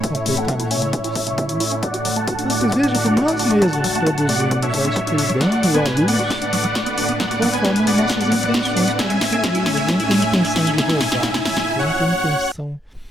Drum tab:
HH |xxoxxxoxxxoxxxox|xxoxxxoxxxoxxxox|xxoxxxoxxxoxxxox|xxoxxxoxxxoxxxox|
SD |----------------|----------------|----------------|o---o---o---o---|
BD |o---o---o-o-o---|o---o---o---o---|o---o---o-o-o---|o---o---o---o---|

HH |xxoxxxoxxxoxxxox|xxoxxxoxxxoxxxox|xxoxxxox--------|
SD |o---o---o---o---|o-o-o-o-o-o-o-o-|oooooooo--------|
BD |o---o---o-o-o---|o---o---o---o---|o---o-----------|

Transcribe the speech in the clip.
comportamentos. Tal, né? Então vocês vejam que nós mesmos produzimos a escuridão ou a luz conforme as nossas intenções perante a vida. Se a gente tem intenção de roubar, se a gente tem intenção